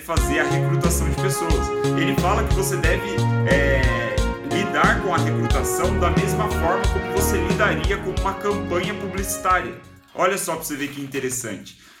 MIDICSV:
0, 0, Header, 1, 6, 480
1, 0, Start_track
1, 0, Key_signature, -5, "major"
1, 0, Tempo, 666667
1, 125, Time_signature, 4, 2, 24, 8
1, 8564, End_track
2, 0, Start_track
2, 0, Title_t, "Supersaw synth"
2, 0, Program_c, 0, 81
2, 126, Note_on_c, 0, 65, 125
2, 577, Note_off_c, 0, 65, 0
2, 843, Note_on_c, 0, 68, 123
2, 1775, Note_off_c, 0, 68, 0
2, 2044, Note_on_c, 0, 70, 108
2, 2514, Note_off_c, 0, 70, 0
2, 2523, Note_on_c, 0, 70, 103
2, 2762, Note_on_c, 0, 72, 113
2, 2771, Note_off_c, 0, 70, 0
2, 3003, Note_on_c, 0, 70, 108
2, 3011, Note_off_c, 0, 72, 0
2, 3104, Note_off_c, 0, 70, 0
2, 3244, Note_on_c, 0, 65, 92
2, 3696, Note_off_c, 0, 65, 0
2, 3916, Note_on_c, 0, 68, 71
2, 3964, Note_on_c, 0, 66, 106
2, 3966, Note_off_c, 0, 68, 0
2, 4684, Note_on_c, 0, 70, 127
2, 4706, Note_off_c, 0, 66, 0
2, 5616, Note_off_c, 0, 70, 0
2, 5887, Note_on_c, 0, 73, 110
2, 6605, Note_on_c, 0, 75, 111
2, 6627, Note_off_c, 0, 73, 0
2, 6828, Note_off_c, 0, 75, 0
2, 6845, Note_on_c, 0, 73, 105
2, 7536, Note_off_c, 0, 73, 0
2, 8564, End_track
3, 0, Start_track
3, 0, Title_t, "Analog polysynth"
3, 0, Program_c, 1, 90
3, 125, Note_on_c, 1, 61, 80
3, 125, Note_on_c, 1, 65, 71
3, 125, Note_on_c, 1, 68, 87
3, 816, Note_off_c, 1, 61, 0
3, 816, Note_off_c, 1, 65, 0
3, 816, Note_off_c, 1, 68, 0
3, 844, Note_on_c, 1, 65, 68
3, 844, Note_on_c, 1, 68, 85
3, 845, Note_on_c, 1, 61, 75
3, 1296, Note_off_c, 1, 61, 0
3, 1296, Note_off_c, 1, 65, 0
3, 1296, Note_off_c, 1, 68, 0
3, 1325, Note_on_c, 1, 61, 94
3, 1325, Note_on_c, 1, 65, 85
3, 1325, Note_on_c, 1, 68, 104
3, 2016, Note_off_c, 1, 61, 0
3, 2016, Note_off_c, 1, 65, 0
3, 2016, Note_off_c, 1, 68, 0
3, 2044, Note_on_c, 1, 61, 82
3, 2044, Note_on_c, 1, 65, 72
3, 2044, Note_on_c, 1, 70, 87
3, 2736, Note_off_c, 1, 61, 0
3, 2736, Note_off_c, 1, 65, 0
3, 2736, Note_off_c, 1, 70, 0
3, 2764, Note_on_c, 1, 65, 68
3, 2764, Note_on_c, 1, 70, 82
3, 2765, Note_on_c, 1, 61, 77
3, 3216, Note_off_c, 1, 61, 0
3, 3216, Note_off_c, 1, 65, 0
3, 3216, Note_off_c, 1, 70, 0
3, 3245, Note_on_c, 1, 65, 85
3, 3246, Note_on_c, 1, 61, 91
3, 3246, Note_on_c, 1, 68, 104
3, 3936, Note_off_c, 1, 65, 0
3, 3936, Note_off_c, 1, 68, 0
3, 3937, Note_off_c, 1, 61, 0
3, 3966, Note_on_c, 1, 63, 78
3, 3966, Note_on_c, 1, 66, 72
3, 3966, Note_on_c, 1, 70, 86
3, 4657, Note_off_c, 1, 63, 0
3, 4657, Note_off_c, 1, 66, 0
3, 4657, Note_off_c, 1, 70, 0
3, 4685, Note_on_c, 1, 63, 76
3, 4685, Note_on_c, 1, 66, 69
3, 4685, Note_on_c, 1, 70, 87
3, 5136, Note_off_c, 1, 63, 0
3, 5136, Note_off_c, 1, 66, 0
3, 5136, Note_off_c, 1, 70, 0
3, 5165, Note_on_c, 1, 63, 96
3, 5166, Note_on_c, 1, 66, 86
3, 5166, Note_on_c, 1, 68, 101
3, 5856, Note_off_c, 1, 63, 0
3, 5856, Note_off_c, 1, 68, 0
3, 5857, Note_off_c, 1, 66, 0
3, 5886, Note_on_c, 1, 61, 78
3, 5886, Note_on_c, 1, 66, 72
3, 5886, Note_on_c, 1, 68, 89
3, 6577, Note_off_c, 1, 61, 0
3, 6577, Note_off_c, 1, 66, 0
3, 6577, Note_off_c, 1, 68, 0
3, 6606, Note_on_c, 1, 61, 77
3, 6606, Note_on_c, 1, 66, 69
3, 6606, Note_on_c, 1, 68, 84
3, 7057, Note_off_c, 1, 61, 0
3, 7057, Note_off_c, 1, 66, 0
3, 7057, Note_off_c, 1, 68, 0
3, 7446, Note_on_c, 1, 61, 78
3, 7446, Note_on_c, 1, 66, 68
3, 7446, Note_on_c, 1, 68, 85
3, 7777, Note_off_c, 1, 61, 0
3, 7777, Note_off_c, 1, 66, 0
3, 7777, Note_off_c, 1, 68, 0
3, 8564, End_track
4, 0, Start_track
4, 0, Title_t, "Analog synth pad"
4, 0, Program_c, 2, 89
4, 3962, Note_on_c, 2, 66, 92
4, 3963, Note_on_c, 2, 58, 81
4, 3963, Note_on_c, 2, 63, 76
4, 5865, Note_off_c, 2, 58, 0
4, 5865, Note_off_c, 2, 63, 0
4, 5886, Note_on_c, 2, 61, 79
4, 5887, Note_on_c, 2, 56, 85
4, 7775, Note_off_c, 2, 66, 0
4, 7786, Note_off_c, 2, 61, 0
4, 7787, Note_off_c, 2, 56, 0
4, 8564, End_track
5, 0, Start_track
5, 0, Title_t, "Analog synth bass"
5, 0, Program_c, 3, 38
5, 124, Note_on_c, 3, 37, 93
5, 230, Note_off_c, 3, 37, 0
5, 364, Note_on_c, 3, 49, 102
5, 575, Note_off_c, 3, 49, 0
5, 604, Note_on_c, 3, 37, 105
5, 815, Note_off_c, 3, 37, 0
5, 845, Note_on_c, 3, 49, 88
5, 950, Note_off_c, 3, 49, 0
5, 1082, Note_on_c, 3, 37, 90
5, 1189, Note_off_c, 3, 37, 0
5, 1325, Note_on_c, 3, 49, 101
5, 1536, Note_off_c, 3, 49, 0
5, 1565, Note_on_c, 3, 37, 98
5, 1776, Note_off_c, 3, 37, 0
5, 1804, Note_on_c, 3, 49, 87
5, 2015, Note_off_c, 3, 49, 0
5, 2044, Note_on_c, 3, 34, 94
5, 2150, Note_off_c, 3, 34, 0
5, 2286, Note_on_c, 3, 46, 104
5, 2496, Note_off_c, 3, 46, 0
5, 2523, Note_on_c, 3, 34, 101
5, 2735, Note_off_c, 3, 34, 0
5, 2760, Note_on_c, 3, 46, 89
5, 2868, Note_off_c, 3, 46, 0
5, 3007, Note_on_c, 3, 34, 101
5, 3111, Note_off_c, 3, 34, 0
5, 3244, Note_on_c, 3, 46, 79
5, 3350, Note_off_c, 3, 46, 0
5, 3484, Note_on_c, 3, 34, 89
5, 3590, Note_off_c, 3, 34, 0
5, 3725, Note_on_c, 3, 46, 79
5, 3936, Note_off_c, 3, 46, 0
5, 3963, Note_on_c, 3, 39, 95
5, 4069, Note_off_c, 3, 39, 0
5, 4205, Note_on_c, 3, 27, 101
5, 4416, Note_off_c, 3, 27, 0
5, 4444, Note_on_c, 3, 39, 104
5, 4655, Note_off_c, 3, 39, 0
5, 4685, Note_on_c, 3, 27, 91
5, 4790, Note_off_c, 3, 27, 0
5, 4927, Note_on_c, 3, 39, 91
5, 5031, Note_off_c, 3, 39, 0
5, 5165, Note_on_c, 3, 27, 99
5, 5376, Note_off_c, 3, 27, 0
5, 5406, Note_on_c, 3, 39, 98
5, 5616, Note_off_c, 3, 39, 0
5, 5646, Note_on_c, 3, 27, 88
5, 5856, Note_off_c, 3, 27, 0
5, 5883, Note_on_c, 3, 42, 94
5, 5989, Note_off_c, 3, 42, 0
5, 6127, Note_on_c, 3, 30, 100
5, 6337, Note_off_c, 3, 30, 0
5, 6366, Note_on_c, 3, 42, 105
5, 6576, Note_off_c, 3, 42, 0
5, 6610, Note_on_c, 3, 30, 91
5, 6713, Note_off_c, 3, 30, 0
5, 6846, Note_on_c, 3, 42, 100
5, 6951, Note_off_c, 3, 42, 0
5, 7084, Note_on_c, 3, 30, 80
5, 7190, Note_off_c, 3, 30, 0
5, 7324, Note_on_c, 3, 42, 91
5, 7430, Note_off_c, 3, 42, 0
5, 7565, Note_on_c, 3, 30, 81
5, 7776, Note_off_c, 3, 30, 0
5, 8564, End_track
6, 0, Start_track
6, 0, Title_t, "Drums"
6, 120, Note_on_c, 9, 42, 107
6, 125, Note_on_c, 9, 36, 122
6, 192, Note_off_c, 9, 42, 0
6, 197, Note_off_c, 9, 36, 0
6, 367, Note_on_c, 9, 42, 77
6, 439, Note_off_c, 9, 42, 0
6, 602, Note_on_c, 9, 42, 92
6, 609, Note_on_c, 9, 38, 123
6, 674, Note_off_c, 9, 42, 0
6, 681, Note_off_c, 9, 38, 0
6, 848, Note_on_c, 9, 42, 73
6, 920, Note_off_c, 9, 42, 0
6, 1082, Note_on_c, 9, 36, 106
6, 1090, Note_on_c, 9, 42, 99
6, 1154, Note_off_c, 9, 36, 0
6, 1162, Note_off_c, 9, 42, 0
6, 1326, Note_on_c, 9, 42, 76
6, 1398, Note_off_c, 9, 42, 0
6, 1568, Note_on_c, 9, 38, 124
6, 1569, Note_on_c, 9, 42, 91
6, 1640, Note_off_c, 9, 38, 0
6, 1641, Note_off_c, 9, 42, 0
6, 1804, Note_on_c, 9, 36, 98
6, 1810, Note_on_c, 9, 42, 73
6, 1876, Note_off_c, 9, 36, 0
6, 1882, Note_off_c, 9, 42, 0
6, 2044, Note_on_c, 9, 36, 113
6, 2044, Note_on_c, 9, 42, 93
6, 2116, Note_off_c, 9, 36, 0
6, 2116, Note_off_c, 9, 42, 0
6, 2291, Note_on_c, 9, 42, 77
6, 2363, Note_off_c, 9, 42, 0
6, 2524, Note_on_c, 9, 42, 98
6, 2528, Note_on_c, 9, 38, 127
6, 2596, Note_off_c, 9, 42, 0
6, 2600, Note_off_c, 9, 38, 0
6, 2760, Note_on_c, 9, 36, 116
6, 2764, Note_on_c, 9, 42, 73
6, 2832, Note_off_c, 9, 36, 0
6, 2836, Note_off_c, 9, 42, 0
6, 3007, Note_on_c, 9, 36, 118
6, 3007, Note_on_c, 9, 42, 101
6, 3079, Note_off_c, 9, 36, 0
6, 3079, Note_off_c, 9, 42, 0
6, 3247, Note_on_c, 9, 42, 74
6, 3319, Note_off_c, 9, 42, 0
6, 3483, Note_on_c, 9, 38, 127
6, 3483, Note_on_c, 9, 42, 98
6, 3555, Note_off_c, 9, 38, 0
6, 3555, Note_off_c, 9, 42, 0
6, 3729, Note_on_c, 9, 42, 82
6, 3801, Note_off_c, 9, 42, 0
6, 3963, Note_on_c, 9, 36, 123
6, 3964, Note_on_c, 9, 42, 94
6, 4035, Note_off_c, 9, 36, 0
6, 4036, Note_off_c, 9, 42, 0
6, 4206, Note_on_c, 9, 42, 78
6, 4278, Note_off_c, 9, 42, 0
6, 4440, Note_on_c, 9, 38, 127
6, 4448, Note_on_c, 9, 42, 93
6, 4512, Note_off_c, 9, 38, 0
6, 4520, Note_off_c, 9, 42, 0
6, 4684, Note_on_c, 9, 42, 75
6, 4756, Note_off_c, 9, 42, 0
6, 4924, Note_on_c, 9, 42, 98
6, 4927, Note_on_c, 9, 36, 127
6, 4996, Note_off_c, 9, 42, 0
6, 4999, Note_off_c, 9, 36, 0
6, 5161, Note_on_c, 9, 42, 73
6, 5233, Note_off_c, 9, 42, 0
6, 5401, Note_on_c, 9, 38, 118
6, 5405, Note_on_c, 9, 42, 91
6, 5473, Note_off_c, 9, 38, 0
6, 5477, Note_off_c, 9, 42, 0
6, 5646, Note_on_c, 9, 36, 121
6, 5646, Note_on_c, 9, 42, 76
6, 5718, Note_off_c, 9, 36, 0
6, 5718, Note_off_c, 9, 42, 0
6, 5884, Note_on_c, 9, 36, 121
6, 5885, Note_on_c, 9, 42, 97
6, 5956, Note_off_c, 9, 36, 0
6, 5957, Note_off_c, 9, 42, 0
6, 6125, Note_on_c, 9, 42, 76
6, 6197, Note_off_c, 9, 42, 0
6, 6360, Note_on_c, 9, 42, 98
6, 6364, Note_on_c, 9, 38, 125
6, 6432, Note_off_c, 9, 42, 0
6, 6436, Note_off_c, 9, 38, 0
6, 6606, Note_on_c, 9, 42, 76
6, 6609, Note_on_c, 9, 36, 117
6, 6678, Note_off_c, 9, 42, 0
6, 6681, Note_off_c, 9, 36, 0
6, 6841, Note_on_c, 9, 42, 89
6, 6846, Note_on_c, 9, 36, 121
6, 6913, Note_off_c, 9, 42, 0
6, 6918, Note_off_c, 9, 36, 0
6, 7083, Note_on_c, 9, 42, 68
6, 7155, Note_off_c, 9, 42, 0
6, 7322, Note_on_c, 9, 42, 92
6, 7328, Note_on_c, 9, 38, 113
6, 7394, Note_off_c, 9, 42, 0
6, 7400, Note_off_c, 9, 38, 0
6, 7565, Note_on_c, 9, 42, 75
6, 7637, Note_off_c, 9, 42, 0
6, 8564, End_track
0, 0, End_of_file